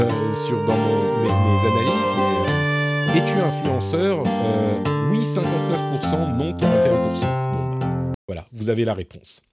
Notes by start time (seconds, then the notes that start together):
0.09 D3 A#4
0.69 G3 A#3 D4 G4
1.26 G2 C5
1.87 G3 A#3 D4 G4
2.17 D4 G4
2.45 D3 D5
3.07 G3 A#3 D4 G4
3.36 D4 G4
3.65 G2
4.25 G3 A#3 D4 G4
4.85 D3
5.43 G3 A#3 D4 G4
5.73 D4 G4
6.03 F2
6.61 F3 A3 C4 F4
6.91 C4 F4
7.22 C3
7.81 F2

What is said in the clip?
sur, dans mon, mes, analyses. Mais es-tu influenceur Oui, 59%, non, 41%. Bon, bah, voilà, vous avez la réponse.